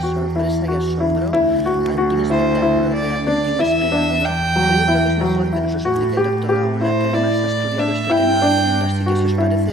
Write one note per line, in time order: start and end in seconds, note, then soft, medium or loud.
0.00 1.35 E2 medium
0.00 0.22 F#4 medium
0.36 0.55 E4 medium
0.68 0.87 F#4 medium
1.00 1.20 E4 medium
1.33 3.61 D2 medium
1.33 1.52 E4 medium
1.66 1.85 F#4 medium
1.98 2.17 F#4 medium
2.30 2.49 E4 medium
2.30 2.91 C5 medium
2.62 3.00 E4 medium
2.94 3.24 D5 medium
3.26 3.46 D4 medium
3.26 3.62 D5 medium
3.59 5.87 E2 medium
3.59 3.78 E4 medium
3.59 4.27 E5 loud
3.92 4.30 D4 medium
4.25 5.53 G5 loud
4.56 4.75 F#3 medium
4.88 5.07 E4 medium
5.21 5.40 F#3 medium
5.53 5.72 E4 medium
5.85 8.11 A2 medium
5.85 6.04 F#4 medium
6.17 6.36 G4 medium
6.49 6.68 G4 medium
6.81 7.00 E4 medium
6.81 7.16 C5 medium
7.13 7.51 E4 medium
7.13 7.80 D5 medium
7.78 7.97 D4 medium
7.78 8.13 E5 medium
8.10 9.70 G2 medium
8.10 8.29 E4 medium
8.10 9.07 G5 loud
8.42 8.80 D4 medium
9.06 9.25 F#4 medium
9.38 9.57 E4 medium